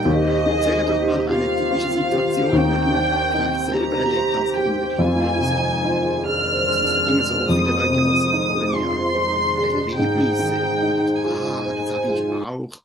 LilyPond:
<<
  \new Staff \with { instrumentName = "Violin section" } { \time 6/8 \key f \dorian \tempo 4. = 48 ees''4. f''4. | g''4. bes''4 g''8 | aes''4. f'''4. | ees'''4. c'''4. |
g''4. aes''4. | }
  \new Staff \with { instrumentName = "Harp" } { \time 6/8 \key f \dorian <c' ees'''>8. c'16 g'8 c'16 g'8 c'8 c''16 | c'16 g'8 c'16 g'8 c'16 g'8 c'8 c''16 | f'16 c''8 f'16 c''16 aes'16 f'16 c''16 aes'16 f'8 f''16 | f'16 c''8 f'16 c''16 aes'16 f'16 c''16 aes'16 f'8 ees''16 |
aes'16 ees''8 aes'16 ees''16 c''16 aes'16 ees''16 c''16 aes'8 aes''16 | }
  \new Staff \with { instrumentName = "Felt piano" } { \time 6/8 \key f \dorian ees,8 ees8 ees'8 g'8 c''8 g'8 | ees,8 ees8 ees'8 g'8 c''8 g'8 | f,8 c8 ees'8 aes'8 c''8 aes'8 | f,8 c8 ees'8 aes'8 c''8 aes'8 |
aes,8 ees8 ees'8 aes'8 c''8 aes'8 | }
  \new Staff \with { instrumentName = "Cello" } { \time 6/8 \key f \dorian g'8 aes'8 g'8 f'4. | ees'8 d'8 c'8 g'4. | f'8 ees'8 f'8 d'4. | c'4. f'8 ees'8 d'8 |
ees'4. f'8 ees'8 f'8 | }
  \new Staff \with { instrumentName = "Ambient pad" } { \time 6/8 \key f \dorian <ees c' c''>2.~ | <ees c' c''>2. | <ees aes c''>2.~ | <ees aes c''>2. |
<aes ees' c''>2. | }
>>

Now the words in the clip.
kann. Erzähle doch mal eine typische Situation, wo du vielleicht selber erlebt hast in der Hypnose. Äh, es ist ja immer so, viele Leute wollen ja Erlebnisse oder, ah, das habe ich auch,